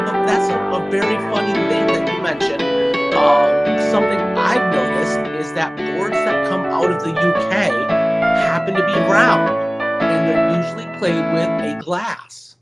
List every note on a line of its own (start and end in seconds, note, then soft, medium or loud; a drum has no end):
0.00 0.47 F#1 medium
0.00 0.47 F#2 medium
0.00 0.99 B3 medium
0.00 0.97 D4 medium
0.00 1.00 G4 medium
0.00 3.09 G4 medium
0.00 0.13 A4 medium
0.00 1.01 B4 medium
0.00 1.02 D5 medium
0.14 0.30 G4 medium
0.28 0.32 F#4 medium
0.32 0.91 G4 medium
0.49 1.00 G1 medium
0.49 1.00 G2 medium
1.01 1.53 A1 medium
1.01 2.04 A2 medium
1.01 3.11 C#3 medium
1.01 3.11 E3 medium
1.01 5.20 A3 medium
1.01 3.11 E4 medium
1.01 1.11 A4 medium
1.01 1.28 B4 medium
1.01 1.24 D5 medium
1.24 3.12 C#5 medium
1.28 3.12 A4 medium
1.36 1.53 G4 medium
1.54 2.06 B1 medium
1.54 2.06 E3 medium
1.54 2.06 G3 medium
1.54 2.06 C#4 loud
1.54 2.06 E4 medium
1.54 1.86 A4 medium
1.88 1.93 C#5 loud
2.07 2.59 C#2 medium
2.07 2.58 B2 medium
2.07 2.16 A4 medium
2.40 2.46 G4 medium
2.59 2.92 E2 medium
2.59 3.11 C#3 medium
2.59 2.93 B4 medium
2.94 3.11 C#5 loud
2.94 muted upright bass stroke soft
3.12 3.65 D2 medium
3.12 3.64 D3 medium
3.12 5.23 F#3 medium
3.12 5.22 D4 medium
3.12 3.38 E4 medium
3.12 5.23 A4 medium
3.12 3.35 C#5 medium
3.12 5.01 D5 loud
3.35 5.22 F#4 medium
3.35 5.23 D5 medium
3.65 4.17 G2 medium
3.65 3.98 D3 medium
3.65 3.99 A3 medium
3.65 3.99 D4 medium
3.65 3.99 F#4 medium
4.00 4.19 D4 soft
4.00 4.18 F#4 medium
4.00 4.35 A4 medium
4.19 4.70 F#2 medium
4.19 5.21 A2 medium
4.37 4.54 B4 medium
4.54 5.11 F#4 medium
4.54 5.14 D5 medium
4.71 5.23 E2 medium
4.71 5.23 D3 medium
4.71 5.23 A3 medium
4.71 5.23 D4 medium
4.71 5.24 F#4 medium
5.25 5.71 D2 medium
5.25 5.76 D3 medium
5.77 6.22 D2 medium
5.77 6.10 D3 medium
5.77 6.11 A3 medium
5.77 6.11 D4 medium
5.77 6.11 F#4 medium
6.12 6.31 D4 soft
6.12 6.30 F#4 medium
6.12 6.30 E5 medium
6.29 6.75 C#2 medium
6.29 6.81 C#3 medium
6.29 6.63 D5 medium
6.64 6.82 F#4 medium
6.82 7.28 B1 medium
6.82 7.34 G2 medium
6.82 7.16 A4 medium
7.16 7.35 D5 medium
7.35 8.28 A1 medium
7.35 8.38 A2 medium
7.35 7.69 C#5 medium
7.70 7.88 D5 medium
7.89 8.40 E3 medium
7.89 8.40 A3 medium
7.89 8.40 C#4 medium
7.89 8.41 E4 medium
7.89 8.22 E5 medium
8.22 8.41 F5 loud
8.40 9.34 E1 medium
8.40 9.44 E2 medium
8.40 8.74 E5 medium
8.75 8.93 D5 medium
8.93 9.45 E3 medium
8.93 9.46 A3 medium
8.93 9.46 C#4 medium
8.93 9.46 E4 loud
8.93 9.27 C#5 medium
9.28 9.46 B4 medium
9.46 10.39 A1 medium
9.46 9.80 C#5 medium
9.80 9.99 D5 medium
10.00 10.51 E3 medium
10.00 10.51 A3 medium
10.00 10.52 C#4 medium
10.00 10.52 E4 medium
10.00 10.33 E5 medium
10.34 11.55 E5 medium
10.52 11.45 E1 medium
10.52 11.55 E2 medium
11.06 11.57 E3 medium
11.06 11.57 A3 medium
11.06 11.58 C#4 medium
11.06 11.58 E4 medium
11.58 11.81 A1 medium
11.58 11.81 A2 medium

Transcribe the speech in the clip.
know, um, that's a, a very funny thing that you mentioned. Um, something I've noticed is that boards that come out of the UK happen to be round, and they're usually played with a glass.